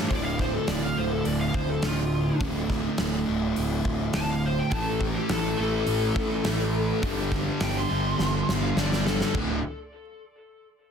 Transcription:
0.00 0.11 A3 loud
0.10 0.57 D1 medium
0.10 1.00 D2 medium
0.10 0.96 A2 medium
0.10 0.95 D3 loud
0.10 0.24 D5 loud
0.10 kick medium
0.10 open hi-hat soft
0.25 0.39 F5 medium
0.39 0.54 C5 medium
0.39 kick medium
0.39 snare soft
0.54 0.68 A4 medium
0.67 0.91 D1 loud
0.67 0.83 D5 medium
0.67 snare loud
0.67 open hi-hat medium
0.83 0.97 F5 medium
0.96 1.20 D1 medium
0.96 2.40 A2 medium
0.96 2.39 D3 medium
0.96 1.11 C5 medium
1.00 2.38 D2 medium
1.11 1.25 A4 medium
1.25 1.49 D1 medium
1.25 1.40 D5 medium
1.25 open hi-hat soft
1.41 1.55 F5 medium
1.54 1.78 D1 medium
1.54 1.70 C5 medium
1.54 kick medium
1.70 1.84 A4 medium
1.82 2.30 D1 medium
1.82 2.41 F4 medium
1.82 snare loud
1.82 open hi-hat soft
2.40 2.87 D1 medium
2.40 3.26 D2 loud
2.40 3.27 A2 medium
2.40 3.25 D3 loud
2.40 kick medium
2.40 open hi-hat soft
2.70 kick medium
2.70 snare soft
2.98 3.22 D1 medium
2.98 snare loud
2.98 open hi-hat medium
3.26 3.52 D1 medium
3.26 4.71 D2 medium
3.26 4.70 A2 medium
3.26 4.70 D3 medium
3.56 3.80 D1 medium
3.56 open hi-hat medium
3.85 4.08 D1 medium
3.85 kick medium
4.13 4.61 D1 medium
4.13 4.29 A5 loud
4.13 snare loud
4.13 open hi-hat medium
4.31 4.44 F5 loud
4.46 4.59 C5 medium
4.59 4.73 G5 medium
4.71 5.18 A1 medium
4.71 5.57 A2 medium
4.71 5.58 E3 loud
4.71 5.57 A3 medium
4.71 4.87 A5 medium
4.71 kick loud
4.71 open hi-hat medium
4.87 5.01 A4 medium
5.01 kick medium
5.15 5.30 G4 loud
5.29 5.53 A1 medium
5.29 5.58 A4 medium
5.29 snare loud
5.29 open hi-hat medium
5.58 5.82 A1 medium
5.58 7.02 A2 medium
5.58 7.02 E3 medium
5.58 7.01 A3 medium
5.58 7.29 A4 loud
5.87 6.11 A1 medium
5.87 open hi-hat medium
6.16 6.39 A1 medium
6.16 kick medium
6.44 6.91 A1 medium
6.44 7.01 A2 medium
6.44 7.02 E3 medium
6.44 7.02 A3 medium
6.44 snare loud
6.44 open hi-hat medium
7.02 7.49 G1 medium
7.02 7.88 G2 medium
7.02 7.89 D3 loud
7.02 7.88 G3 loud
7.02 kick loud
7.02 open hi-hat soft
7.31 kick medium
7.31 snare soft
7.60 7.84 G1 medium
7.60 7.77 G5 loud
7.60 snare loud
7.60 open hi-hat medium
7.78 8.61 C6 loud
7.89 8.13 G1 medium
7.89 9.34 G2 medium
7.89 9.33 D3 medium
7.89 9.32 G3 medium
8.19 8.42 G1 medium
8.19 snare medium
8.49 8.71 G1 medium
8.49 snare medium
8.63 8.77 F5 loud
8.76 9.22 G1 medium
8.76 9.32 G2 medium
8.76 9.33 D3 medium
8.76 9.33 G3 medium
8.76 9.05 D5 loud
8.76 snare medium
8.92 snare medium
9.06 9.34 A4 medium
9.06 snare medium
9.21 snare medium
9.35 9.62 D1 medium
9.35 9.58 D2 medium
9.35 9.58 A2 loud
9.35 9.58 D3 loud
9.35 kick medium
9.35 floor tom medium
9.35 splash medium

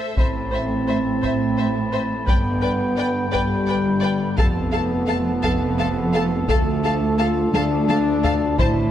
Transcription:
0.00 0.17 A4 soft
0.00 0.17 C5 soft
0.00 0.17 E5 soft
0.15 1.09 A1 soft
0.15 1.10 A2 soft
0.15 2.24 A3 soft
0.15 2.23 C4 medium
0.15 2.24 E4 soft
0.15 0.26 C5 soft
0.15 0.26 E5 soft
0.15 2.24 A5 soft
0.15 4.34 B5 soft
0.15 taiko medium
0.52 0.60 C5 soft
0.52 0.61 C5 soft
0.52 0.62 E5 soft
0.87 0.95 C5 soft
0.87 0.97 C5 soft
0.87 0.96 E5 soft
1.22 2.15 A1 soft
1.22 2.15 A2 medium
1.22 1.31 C5 soft
1.22 1.32 C5 soft
1.22 1.32 E5 soft
1.22 taiko medium
1.57 1.65 C5 soft
1.57 1.66 C5 soft
1.57 1.67 E5 soft
1.92 2.00 C5 soft
1.92 2.01 C5 soft
1.92 2.01 E5 soft
2.26 3.20 G1 medium
2.26 3.20 G2 medium
2.26 4.37 B3 medium
2.26 3.31 B3 medium
2.26 4.37 D4 medium
2.26 2.35 B4 soft
2.26 2.36 D5 soft
2.26 4.37 G5 medium
2.26 2.37 G5 soft
2.26 taiko medium
2.62 2.70 B4 soft
2.62 2.71 D5 soft
2.62 2.70 G5 soft
2.97 3.05 B4 soft
2.97 3.05 D5 soft
2.97 3.06 G5 soft
3.32 4.25 G1 medium
3.32 4.25 G2 soft
3.32 4.37 G3 medium
3.32 3.41 B4 soft
3.32 3.40 D5 soft
3.32 3.41 G5 soft
3.32 taiko medium
3.67 3.76 B4 soft
3.67 3.75 D5 soft
3.67 3.76 G5 soft
4.00 4.10 B4 soft
4.00 4.08 D5 soft
4.00 4.11 G5 soft
4.37 5.31 F1 medium
4.37 5.30 F2 medium
4.37 6.48 A3 medium
4.37 6.48 B3 medium
4.37 8.59 F4 medium
4.37 8.58 A4 medium
4.37 4.46 A4 soft
4.37 4.45 F5 soft
4.37 8.91 A5 medium
4.37 4.46 A5 soft
4.37 taiko medium
4.72 4.81 A4 soft
4.72 4.80 F5 soft
4.72 4.82 A5 soft
5.07 5.16 A4 soft
5.07 5.15 F5 soft
5.07 5.17 A5 soft
5.43 6.36 F1 medium
5.43 6.36 F2 medium
5.43 5.52 A4 soft
5.43 5.51 F5 soft
5.43 5.51 A5 medium
5.43 taiko medium
5.79 5.87 A4 soft
5.79 5.87 F5 soft
5.79 5.87 A5 soft
6.13 6.22 A4 soft
6.13 6.21 F5 soft
6.13 6.23 A5 soft
6.48 7.41 D2 medium
6.48 7.18 A3 medium
6.48 8.58 D4 medium
6.48 6.58 A4 medium
6.48 6.57 F5 medium
6.48 6.57 A5 medium
6.48 taiko medium
6.84 6.92 A4 soft
6.84 6.92 F5 soft
6.84 6.93 A5 soft
7.18 7.53 F4 medium
7.18 7.28 A4 soft
7.18 7.27 F5 soft
7.18 7.27 A5 medium
7.52 8.46 D2 medium
7.52 8.56 D4 medium
7.52 7.63 A4 medium
7.52 7.62 F5 medium
7.52 7.62 A5 medium
7.52 taiko high medium
7.89 7.97 A4 medium
7.89 7.97 F5 soft
7.89 7.97 A5 soft
7.89 taiko high medium
8.24 8.32 A4 soft
8.24 8.32 F5 medium
8.24 8.33 A5 medium
8.24 taiko low medium
8.57 8.91 A1 medium
8.57 8.91 A2 medium
8.57 8.91 C4 medium
8.57 8.91 E4 medium
8.57 8.91 E4 loud
8.57 8.67 C5 medium
8.57 8.68 C5 medium
8.57 8.68 A5 medium
8.57 8.91 B5 medium
8.57 taiko medium

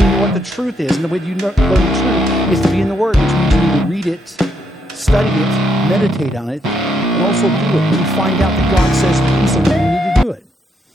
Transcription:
0.00 0.24 C2 loud
0.00 0.25 C2 medium
0.00 0.25 G2 loud
0.00 kick loud
0.00 ride loud
0.52 ride medium
0.89 snare loud
0.89 ride loud
1.39 ride medium
1.58 1.75 F2 loud
1.58 1.75 C3 loud
1.58 kick loud
1.76 2.41 C2 loud
1.76 2.44 C2 loud
1.76 2.45 G2 loud
1.76 2.45 C3 loud
1.76 kick loud
1.76 ride loud
2.26 ride medium
2.46 2.86 C2 medium
2.46 2.79 C2 medium
2.46 2.79 G2 medium
2.63 snare loud
2.63 ride loud
3.14 3.49 C#2 medium
3.14 3.50 C#2 loud
3.14 3.51 G#2 loud
3.14 3.51 C#3 loud
3.14 kick loud
3.14 ride medium
3.51 3.75 C2 loud
3.51 3.75 C2 medium
3.51 3.76 G2 medium
3.51 kick loud
3.51 ride loud
4.02 ride medium
4.39 snare loud
4.39 ride loud
4.90 ride medium
5.08 5.25 F2 medium
5.08 5.26 F2 medium
5.08 5.26 C3 loud
5.08 kick loud
5.26 5.95 C2 loud
5.26 5.95 G2 loud
5.26 5.95 C3 loud
5.96 6.30 C2 medium
5.96 6.30 G2 medium
6.65 7.01 C#2 medium
6.65 7.01 G#2 loud
6.65 7.02 C#3 loud
7.03 7.52 A#2 medium
7.03 7.52 F3 medium
7.03 7.52 A#3 medium
7.54 7.71 F#2 medium
7.54 7.71 C#3 loud
7.73 7.90 G#2 medium
7.73 7.90 D#3 loud
7.91 8.40 C2 loud
7.91 8.40 G2 loud
7.91 8.40 C3 loud
7.91 snare medium
8.40 8.77 C#2 medium
8.40 8.77 G#2 loud
8.40 8.78 C#3 loud
8.40 mid tom medium
8.59 floor tom medium
8.77 9.43 C2 loud
8.77 9.46 C2 loud
8.77 9.46 G2 loud
8.77 9.47 C3 loud
8.77 kick loud
8.77 crash loud
9.28 ride medium
9.47 9.88 C2 medium
9.47 9.81 C2 medium
9.47 9.81 G2 medium
9.65 snare loud
9.65 ride loud
9.71 10.23 F5 medium
10.15 10.23 C#2 loud
10.15 10.23 G#2 medium
10.15 10.23 C#3 loud
10.15 kick loud
10.15 ride medium

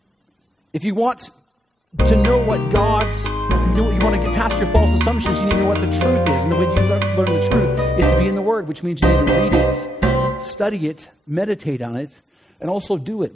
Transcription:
1.98 2.71 C2 medium
1.98 2.23 C3 medium
1.98 2.23 D#3 medium
1.98 2.24 A#3 medium
1.98 2.23 C4 medium
1.98 2.48 D#4 medium
1.98 2.22 G4 medium
1.98 2.24 C5 medium
1.98 high timbale medium
2.24 2.49 A#3 soft
2.24 2.49 C4 soft
2.24 2.48 G4 soft
2.24 2.76 A#4 medium
2.24 high timbale medium
2.24 claves medium
2.49 2.73 C3 medium
2.49 2.74 D#3 medium
2.49 2.74 A#3 medium
2.49 2.73 C4 medium
2.49 2.74 G4 medium
2.49 2.72 G4 medium
2.73 3.46 G#1 medium
2.73 2.99 A#3 soft
2.73 2.99 C4 soft
2.73 2.98 G4 soft
2.73 3.97 G#4 medium
2.73 3.24 D#5 medium
2.73 high timbale medium
2.99 muted steel-string acoustic guitar stroke medium
2.99 high timbale medium
2.99 claves medium
3.24 3.50 C4 soft
3.24 3.49 D#4 soft
3.24 3.49 G#4 soft
3.24 3.74 C5 medium
3.24 high timbale medium
3.49 4.69 A#1 medium
3.49 3.99 D#3 medium
3.49 3.99 G#3 medium
3.49 4.00 C4 medium
3.49 4.00 D#4 medium
3.49 4.00 G#4 medium
3.49 high timbale medium
3.49 low timbale medium
3.75 4.24 D5 medium
3.99 4.24 F3 medium
3.99 4.24 G#3 medium
3.99 4.25 D4 medium
3.99 4.24 F4 medium
3.99 4.24 A#4 medium
3.99 high timbale medium
3.99 claves medium
4.25 4.50 G#3 soft
4.25 4.50 D4 soft
4.25 4.50 F4 soft
4.25 4.50 G#4 medium
4.25 5.73 D5 medium
4.50 4.74 F3 medium
4.50 4.75 G#3 medium
4.50 4.75 D4 medium
4.50 4.74 D4 medium
4.50 4.73 F4 medium
4.50 high timbale medium
4.75 5.22 D#2 medium
4.75 5.00 G#3 soft
4.75 5.00 D4 soft
4.75 4.99 F4 medium
4.75 5.24 A#4 medium
4.99 muted steel-string acoustic guitar stroke medium
4.99 high timbale medium
4.99 claves medium
5.24 5.49 D#2 medium
5.24 5.50 A#3 soft
5.24 5.50 D#4 soft
5.24 5.74 D#4 medium
5.24 5.49 G4 medium
5.24 high timbale medium
5.50 6.70 F2 medium
5.50 6.00 D#3 medium
5.50 6.00 G3 medium
5.50 6.00 A#3 medium
5.50 6.00 D#4 medium
5.50 6.01 G4 medium
5.50 high timbale medium
5.50 claves medium
5.75 6.00 F5 medium
5.75 high timbale medium
6.00 6.25 F3 medium
6.00 6.25 G3 medium
6.00 6.25 C4 medium
6.00 6.50 F4 medium
6.00 6.24 G4 medium
6.00 6.27 C5 loud
6.00 high timbale medium
6.25 6.50 G3 soft
6.25 6.50 G4 soft
6.25 6.50 A#4 medium
6.25 high timbale medium
6.25 claves medium
6.50 6.75 F3 medium
6.50 6.76 G3 medium
6.50 6.76 C4 medium
6.50 6.75 G4 medium
6.50 6.76 C5 medium
6.50 6.77 C5 medium
6.76 7.48 G2 medium
6.76 7.01 G3 soft
6.76 7.01 C4 soft
6.76 7.00 G4 medium
6.76 7.25 D5 medium
6.76 7.27 D5 loud
6.76 high timbale medium
7.01 muted steel-string acoustic guitar stroke medium
7.01 high timbale medium
7.01 claves medium
7.26 7.51 G3 soft
7.26 7.51 B3 soft
7.26 7.51 G4 medium
7.26 7.75 B4 medium
7.26 7.74 B4 medium
7.26 high timbale medium
7.51 7.98 C2 medium
7.51 8.01 B2 medium
7.51 8.01 D3 medium
7.51 8.01 G3 medium
7.51 8.01 B3 medium
7.51 8.02 G4 medium
7.51 high timbale medium
7.51 low timbale medium
7.78 7.85 B4 medium
7.78 8.01 D#5 medium
8.01 8.20 C2 medium
8.01 8.18 G3 medium
8.01 8.18 C4 medium
8.01 8.18 D#4 medium
8.01 8.18 G4 medium
8.01 8.19 G4 medium
8.01 8.18 C5 medium
8.01 8.19 C5 loud
8.01 8.18 D#5 medium
8.01 8.19 D#5 medium
8.01 high timbale medium
8.01 claves medium
9.02 9.21 C2 medium
9.02 9.19 G3 medium
9.02 9.19 C4 medium
9.02 9.19 D#4 medium
9.02 9.18 G4 loud
9.02 9.19 G4 medium
9.02 9.18 C5 medium
9.02 9.19 C5 medium
9.02 9.19 D#5 medium
9.02 high timbale medium
9.02 claves medium
9.27 9.46 C2 medium
9.27 9.43 G3 loud
9.27 9.44 C4 loud
9.27 9.43 D#4 medium
9.27 9.44 G4 medium
9.27 9.44 C5 medium
9.27 9.43 D#5 medium
9.27 9.44 D#5 medium
9.27 high timbale medium
9.27 claves loud
9.51 9.71 C2 medium
9.51 9.68 G3 medium
9.51 9.68 C4 medium
9.51 9.68 D#4 medium
9.51 9.69 G4 medium
9.51 9.69 C5 medium
9.51 9.69 D#5 medium
9.51 high timbale medium
9.51 claves loud
10.02 10.26 C2 medium
10.02 10.22 C3 medium
10.02 10.23 E3 medium
10.02 10.23 G3 medium
10.02 10.26 C4 medium
10.02 10.23 C4 medium
10.02 10.23 E4 medium
10.02 10.26 G4 medium
10.02 10.26 C5 medium
10.02 low timbale loud
10.02 claves medium

